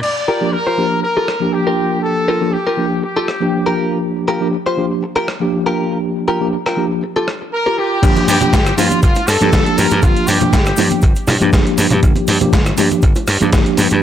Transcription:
0.03 D5, crash
0.28 F4 G4 A#4
0.41 F3 A#3 D4 G4
0.53 A#4
0.67 F4 G4 C5
0.78 F3 A#3 D4 G4
1.03 A#4, muted clean electric guitar stroke
1.17 F4 G4 A4
1.28 cross-stick
1.40 F3 A#3 D4 G4, muted clean electric guitar stroke
1.53 G4
1.67 F4 G4 A#4
2.03 A4
2.28 F4 G4 A#4
2.41 F3 A#3 D4 G4
2.53 G4
2.67 F4 G4 A#4
2.77 F3 A#3 D4 G4
3.02 G4, muted clean electric guitar stroke
3.16 F4 G4 A4
3.28 cross-stick
3.40 F3 A#3 D4 G4, muted clean electric guitar stroke
3.66 F4 G4 A#4
4.28 F4 G4 A#4
4.41 F3 A#3 D4 G4
4.66 F4 G4 C5
4.77 F3 A#3 D4 G4
5.03 muted clean electric guitar stroke
5.16 F4 G4 A#4
5.28 cross-stick
5.40 F3 A#3 D4 G4, muted clean electric guitar stroke
5.66 F4 G4 A#4
6.28 F4 G4 A#4
6.41 F3 A#3 D4 G4
6.66 F4 G4 A#4, cross-stick
6.77 F3 A#3 D4 G4
7.03 muted clean electric guitar stroke
7.16 F4 G4 A4
7.28 cross-stick
7.41 muted clean electric guitar stroke
7.54 A#4
7.66 F4 G4 A#4
7.78 F4 G4 A#4
8.02 G1 F3 A#3 D4 G4, kick, closed hi-hat, crash, cabasa
8.16 closed hi-hat, high conga
8.28 G2 G4, open hi-hat, cabasa
8.41 F3 A#3 D4 G4, muted slap bass stroke, closed hi-hat, low conga, cabasa
8.53 G1, kick, snare, closed hi-hat, cabasa
8.66 cross-stick, closed hi-hat, cabasa
8.77 G2 F3 A#3 D4 F4 G4, open hi-hat, high bongo, cabasa
8.91 closed hi-hat, high conga, cabasa
9.03 G1 F4, kick, closed hi-hat, cabasa
9.15 closed hi-hat, high bongo, cabasa
9.27 G2 A4, cross-stick, open hi-hat, cabasa
9.40 G2 F3 A#3 D4 G4, closed hi-hat, cabasa
9.53 G1, kick, snare, closed hi-hat, cabasa
9.66 closed hi-hat
9.77 G2 A#4, open hi-hat, high bongo, cabasa
9.91 G2, closed hi-hat, cabasa
10.02 G1 F4, kick, closed hi-hat, cabasa
10.16 closed hi-hat
10.27 G2 G4, open hi-hat, cabasa
10.41 F3 A#3 D4 G4, muted slap bass stroke, closed hi-hat, low conga, cabasa
10.53 G1, kick, snare, closed hi-hat, cabasa
10.66 cross-stick, closed hi-hat, cabasa
10.77 G2 F3 A#3 D4 G4, open hi-hat, high bongo, cabasa
10.91 closed hi-hat, high conga, cabasa
11.01 G1, kick, closed hi-hat, cabasa
11.16 closed hi-hat, cabasa
11.27 G2, cross-stick, open hi-hat, high bongo, low conga, cabasa
11.40 G2 F3 A#3 D4 G4, closed hi-hat, cabasa
11.53 G1, kick, snare, closed hi-hat, cabasa
11.67 closed hi-hat
11.78 G2, open hi-hat, cabasa
11.90 G2, closed hi-hat, low conga, cabasa
12.03 G1, kick, closed hi-hat, cabasa
12.15 closed hi-hat, high conga
12.27 G2, open hi-hat, cabasa
12.41 F3 A#3 D4 G4, muted slap bass stroke, closed hi-hat, low conga, cabasa
12.53 G1, kick, snare, closed hi-hat, cabasa
12.66 cross-stick, closed hi-hat, cabasa
12.77 G2 F3 A#3 D4 G4, open hi-hat, high bongo, cabasa
12.91 closed hi-hat, high conga, cabasa
13.02 G1, kick, closed hi-hat, cabasa
13.15 closed hi-hat, high bongo, cabasa
13.27 G2, cross-stick, open hi-hat, cabasa
13.40 G2 F3 A#3 D4 G4, closed hi-hat, cabasa
13.52 G1, kick, snare, closed hi-hat, cabasa
13.66 closed hi-hat
13.77 G2, open hi-hat, high bongo, cabasa
13.90 G2, closed hi-hat, cabasa

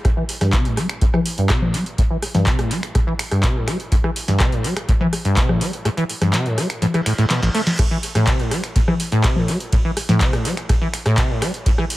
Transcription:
0.05 A2, kick, cross-stick, closed hi-hat
0.17 E3
0.29 open hi-hat
0.41 G2, cross-stick, snare, closed hi-hat
0.53 C3, kick, clap, closed hi-hat
0.65 A2, closed hi-hat
0.77 G3, cross-stick, open hi-hat
0.89 finger snap, closed hi-hat
1.01 A2, kick, closed hi-hat
1.14 E3, cross-stick, low conga
1.26 open hi-hat
1.38 G2, closed hi-hat
1.50 C3, kick, cross-stick, clap, closed hi-hat
1.62 A2, low conga
1.74 G3, open hi-hat
1.86 closed hi-hat
1.98 A2, kick, closed hi-hat
2.10 E3
2.22 cross-stick, open hi-hat
2.35 G2, snare, closed hi-hat, low conga
2.46 C3, kick, clap, closed hi-hat
2.59 A2, cross-stick, closed hi-hat
2.71 G3, open hi-hat
2.83 finger snap, closed hi-hat
2.95 A2, kick, cross-stick, closed hi-hat
3.07 E3
3.19 finger snap, open hi-hat
3.31 G2, cross-stick, closed hi-hat
3.43 C3, kick, clap, closed hi-hat
3.56 A2
3.67 G3, finger snap, cross-stick, open hi-hat
3.80 closed hi-hat
3.92 A2, kick, closed hi-hat
4.04 E3, cross-stick
4.16 open hi-hat
4.28 G2, snare, closed hi-hat
4.40 C3, kick, cross-stick, clap, closed hi-hat
4.52 A2, closed hi-hat
4.64 G3, open hi-hat
4.77 finger snap, cross-stick, closed hi-hat
4.88 A2, kick, closed hi-hat
5.01 E3, low conga
5.13 cross-stick, open hi-hat
5.25 G2, closed hi-hat
5.37 C3, kick, clap, closed hi-hat
5.49 A2, cross-stick, low conga
5.61 G3, open hi-hat
5.73 closed hi-hat
5.85 A2, cross-stick, closed hi-hat
5.97 E3, closed hi-hat
6.09 open hi-hat
6.21 G2, cross-stick, snare, closed hi-hat, low conga
6.33 C3, snare, clap, closed hi-hat
6.46 A2, closed hi-hat
6.58 G3, cross-stick, open hi-hat
6.70 finger snap, closed hi-hat
6.82 A2, closed hi-hat, reverse cymbal, low conga
6.94 E3, cross-stick, closed hi-hat
7.06 A2, finger snap, open hi-hat
7.18 A2, closed hi-hat
7.30 B2, snare, clap, closed hi-hat
7.43 A1, snare
7.55 A3, open hi-hat
7.67 snare, closed hi-hat
7.79 A2, kick, cross-stick, closed hi-hat, ride, crash
7.91 E3
8.03 open hi-hat
8.15 A2, cross-stick, snare, closed hi-hat
8.27 C3, kick, clap, closed hi-hat, ride
8.39 A2, closed hi-hat
8.51 G3, cross-stick, open hi-hat
8.64 finger snap, closed hi-hat
8.76 A2, kick, closed hi-hat, ride
8.88 E3, cross-stick, low conga
9.00 open hi-hat
9.12 A2, closed hi-hat
9.24 C3, kick, cross-stick, clap, closed hi-hat, ride
9.36 A2, low conga
9.48 G3, open hi-hat
9.60 closed hi-hat
9.72 A2, kick, closed hi-hat, ride
9.85 E3
9.97 cross-stick, open hi-hat
10.09 A2, snare, closed hi-hat, low conga
10.21 C3, kick, clap, closed hi-hat, ride
10.33 A2, cross-stick, closed hi-hat
10.45 G3, open hi-hat
10.57 finger snap, closed hi-hat
10.69 A2, kick, cross-stick, closed hi-hat, ride
10.81 E3
10.94 finger snap, open hi-hat
11.06 A2, cross-stick, closed hi-hat
11.18 C3, kick, clap, closed hi-hat, ride
11.30 A2
11.42 G3, finger snap, cross-stick, open hi-hat
11.54 closed hi-hat
11.66 A2, kick, closed hi-hat, ride
11.78 E3, cross-stick
11.90 open hi-hat

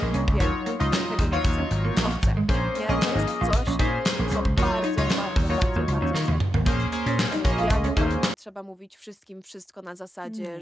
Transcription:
Already playing: A#3 C#4 G#4 D#5
0.02 A#1 A#3
0.14 C2 C#4, closed hi-hat
0.28 C#2, kick
0.40 D#2 F#3 A#3 D#4 F4 C#5, kick, closed hi-hat
0.66 A#3, closed hi-hat
0.80 C#2 F#3 D#4 F4 D#5, muted clean electric guitar stroke, closed hi-hat
0.92 C#4, snare, clap, closed hi-hat
1.19 D#2, muted clean electric guitar stroke, kick, closed hi-hat
1.32 F#3 D#4 F4 C#5
1.44 D#2, kick, closed hi-hat
1.58 C#4
1.71 G#1, muted clean electric guitar stroke, closed hi-hat
1.85 A#3
1.97 A#1 A#3, snare, clap, closed hi-hat
2.11 muted clean electric guitar stroke, closed hi-hat
2.23 G#1, kick, closed hi-hat
2.37 G#3
2.48 A#1 A#3 C#4 G#4 C5, kick, closed hi-hat
2.75 muted clean electric guitar stroke, closed hi-hat
2.88 A#1 A#3 C#4 G#4 D#5
3.01 snare, clap, closed hi-hat
3.15 G#1 D#4
3.27 muted clean electric guitar stroke, closed hi-hat
3.41 A#1 F4
3.53 muted clean electric guitar stroke, kick, closed hi-hat
3.67 A#1 C#4
3.79 A#2 A#3 C#4 D#4 G#4 C5, kick, closed hi-hat
4.05 muted clean electric guitar stroke, snare, clap, closed hi-hat
4.19 A#1 A#3
4.32 C2 C#4, closed hi-hat
4.45 C#2, kick
4.57 D#2 F#3 A#3 D#4 F4 C#5, kick, closed hi-hat
4.84 D#4, closed hi-hat
4.97 C#2 F#3 D#4 F4 C#5, muted clean electric guitar stroke, closed hi-hat
5.10 C#4, snare, clap, closed hi-hat
5.36 D#2, muted clean electric guitar stroke, kick, open hi-hat
5.49 F#3 A#3 D#4 F4 C#5
5.61 kick, closed hi-hat
5.76 D#2 A#3
5.88 C#2, muted clean electric guitar stroke, closed hi-hat
6.02 D#2 C#4
6.14 D#3 A#3, snare
6.28 D#2, muted clean electric guitar stroke, high tom
6.40 mid tom
6.54 G#1 A#3, floor tom
6.66 A#1 A#3 C#4 G#4 C5, kick, closed hi-hat
6.80 closed hi-hat
6.92 A#3 C#4 G#4 C5, muted clean electric guitar stroke, closed hi-hat
7.06 A#2 C#4, closed hi-hat
7.19 snare, clap
7.32 D#4, closed hi-hat
7.44 A#1 A#3 C#4 G#4 D#5, muted clean electric guitar stroke, kick, closed hi-hat
7.58 F4, closed hi-hat
7.70 C#2, muted clean electric guitar stroke, kick, closed hi-hat
7.84 C#4, closed hi-hat
7.96 D#2 A#3 C#4 D#4 G#4 C5, kick, closed hi-hat
8.11 closed hi-hat
8.23 muted clean electric guitar stroke, snare, clap

